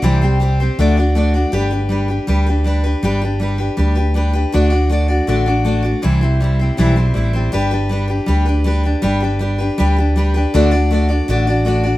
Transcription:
X:1
M:4/4
L:1/8
Q:1/4=160
K:G
V:1 name="Steel-string acoustic guitar"
[C,E,G,CGc] [G,CGc] [G,CGc] [G,CGc] [D,A,DFd] [DFd] [A,DFd] [DFd] | [G,DGB] [DGB] [G,DGB] [DGB] [G,DGB] [DGB] [G,DGB] [DGB] | [G,DGB] [DGB] [G,DGB] [DGB] [G,DGB] [DGB] [G,DGB] [DGB] | [D,A,DFd] [DFd] [A,DFd] [DFd] [D,A,DFd] [DFd] [A,DFd] [DFd] |
[C,E,G,CEc] [G,CEc] [G,CEc] [G,CEc] [C,E,G,CEc] [G,CEc] [G,CEc] [G,CEc] | [G,DGB] [DGB] [G,DGB] [DGB] [G,DGB] [DGB] [G,DGB] [DGB] | [G,DGB] [DGB] [G,DGB] [DGB] [G,DGB] [DGB] [G,DGB] [DGB] | [D,A,DFd] [DFd] [A,DFd] [DFd] [D,A,DFd] [DFd] [A,DFd] [DFd] |]
V:2 name="Fretless electric bass" clef=bass
C,,4 D,,4 | G,,,4 D,,4 | G,,,4 D,,4 | D,,4 A,,,4 |
C,,4 B,,,2 A,,,2 | G,,,4 D,,4 | G,,,4 D,,4 | D,,4 A,,,4 |]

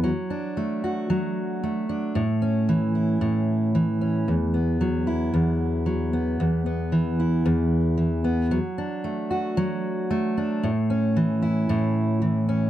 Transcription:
X:1
M:4/4
L:1/8
Q:"Swing 16ths" 1/4=113
K:A
V:1 name="Steel-string acoustic guitar"
F, D A, F F,2 A, D | A,, C E, E A,,2 E, C | E,, B, F, E E,,2 F, B, | E,, B, E, E E,,2 E, B, |
F, D A, F F,2 A, D | A,, C E, E A,,2 E, C |]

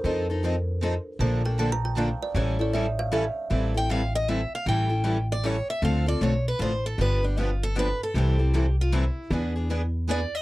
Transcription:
X:1
M:3/4
L:1/16
Q:"Swing" 1/4=155
K:Aphr
V:1 name="Kalimba"
c8 z4 | a2 g2 (3a2 b2 g2 f2 d2 | ^c2 d2 e2 f2 e2 z2 | [K:Am] z12 |
z12 | z12 | z12 | z12 |
z12 |]
V:2 name="Steel-string acoustic guitar"
z12 | z12 | z12 | [K:Am] z2 g2 f2 ^d2 e2 f2 |
g6 d2 ^c2 e2 | f2 d2 ^c2 B2 =c2 A2 | B2 D2 F2 A2 B2 A2 | G6 F2 E4 |
z8 d2 ^d2 |]
V:3 name="Steel-string acoustic guitar"
[F,C_EA]2 [CEA]2 [F,CEA] z3 [F,CEA] z3 | [D,F,B,DA]2 [B,DA]2 [D,F,B,DA] z3 [D,F,B,DA] z3 | [E,G,^CEA]2 [CEA]2 [E,G,CEA] z3 [E,G,CEA] z3 | [K:Am] [E,G,CEA]2 [CEA]2 [E,G,CEA] z3 [E,G,CEA] z3 |
[E,G,^CEA]2 [CEA]2 [E,G,CEA] z3 [E,G,CEA] z3 | [D,A,CFA]2 [CFA]2 [D,A,CFA] z3 [D,A,CFA] z3 | [D,F,B,DG]2 [B,DG]2 [D,F,B,DG] z3 [D,F,B,DG] z3 | [C,E,G,CEA]2 [G,CEA]2 [C,E,G,CEA] z3 [C,E,G,CEA] z3 |
[E,B,D^G]2 [B,DG]2 [E,B,DG] z3 [E,B,DG] z3 |]
V:4 name="Steel-string acoustic guitar"
[F,C_EA]2 z2 [F,CEA] z3 [F,CEA] z3 | [D,F,B,DA]2 z2 [D,F,B,DA] z3 [D,F,B,DA] z3 | [E,G,^CEA]2 z2 [E,G,CEA] z3 [E,G,CEA] z3 | [K:Am] [E,G,CEA]2 z2 [E,G,CEA] z3 [E,G,CEA] z3 |
[E,G,^CEA]2 z2 [E,G,CEA] z3 [E,G,CEA] z3 | [D,F,CDA]2 z2 [D,F,CDA] z3 [D,F,CDA] z3 | [D,F,B,DG]2 z2 [D,F,B,DG] z3 [D,F,B,DG] z3 | [C,E,G,CEA]2 z2 [C,E,G,CEA] z3 [C,E,G,CEA] z3 |
[E,B,D^GB]2 z2 [E,B,DGB] z3 [E,B,DGB] z3 |]
V:5 name="Upright bass" clef=bass
F,,12 | B,,,12 | A,,,12 | [K:Am] A,,,12 |
A,,,12 | D,,4 B,,,4 A,,,4 | G,,,12 | C,,12 |
E,,12 |]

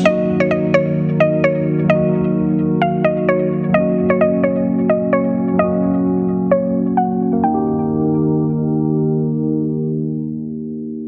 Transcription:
X:1
M:4/4
L:1/16
Q:1/4=130
K:Ebm
V:1 name="Synth pluck"
e3 d e2 d2 z2 e2 d2 z2 | e8 f2 e2 d2 z2 | e3 d e2 d2 z2 e2 d2 z2 | e8 d4 g2 z2 |
=g12 z4 | z16 |]
V:2 name="Analog synth pad"
[E,EGB]16- | [E,EGB]16 | [B,D]16- | [B,D]16 |
[E,E=GB]16- | [E,E=GB]16 |]
V:3 name="Tine electric piano"
[G,B,EG]16 | [G,B,EG]16 | [G,B,DG]16 | [G,B,DG]16 |
[B,E=G]16- | [B,E=G]16 |]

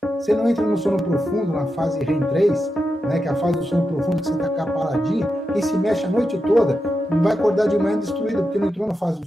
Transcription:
X:1
M:4/4
L:1/16
Q:1/4=110
K:Db
V:1 name="Upright piano"
D2 D2 E2 D2 D F2 D2 D2 E | D2 D2 E2 D2 D F2 D2 D2 E | D2 D2 E2 D2 D E2 D2 D2 E | D2 D2 E2 D2 D E2 D2 D2 E |]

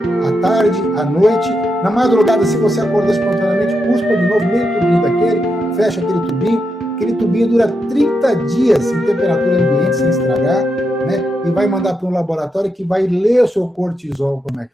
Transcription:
X:1
M:3/4
L:1/16
Q:"Swing 16ths" 1/4=75
K:Gm
V:1 name="Native American-style wooden flute"
A6 f2 z2 G2- | G2 d6 e2 f2- | f4 z8 | z4 G4 B2 c2- |
c2 c8 z2 |]
V:2 name="Handpan"
F2 C A C2 A C A2 C F | B,2 G B, G2 B, G B,2 G B, | F2 C A C2 A C A2 C F | B,2 G B, B2 B, G B,2 G B, |
G2 C G C2 G C G2 C G |]
V:3 name="Handpan" clef=bass
F,12 | E,12 | F,12 | G,12 |
C,12 |]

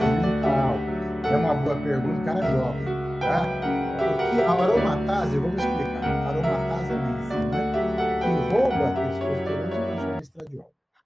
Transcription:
X:1
M:6/8
L:1/16
Q:3/8=48
K:F#phr
V:1 name="Grand piano"
[Af] [Fd] [Ge]4 [Af]6 | [^Ae]4 [Bg]2 [Af]2 [Ge] [Af] [Ge] [Ec] | [Fd]4 [Bg]2 [^Af]2 [Ae]4 | [Fd] [Af] [Ge] [Af] [Bg]2 [^Af] [Ge] [Ec] [Fd] [Ec] [CA] |]
V:2 name="Grand piano" clef=bass
D,,2 D2 F,2 A,,2 D2 F,2 | C,,2 F2 F,2 C,2 F2 F,2 | D,,2 F,2 [B,F]2 C,,2 F,2 [^A,F]2 | D,,2 F,2 [B,F]2 F,,2 F,2 ^A,2 |]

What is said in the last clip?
O estrogênio está alto. É uma boa pergunta, o cara é jovem, tá? É. O que a aromatase, vamos explicar. A aromatase é uma enzima que rouba a testosterona e transforma em estradiol.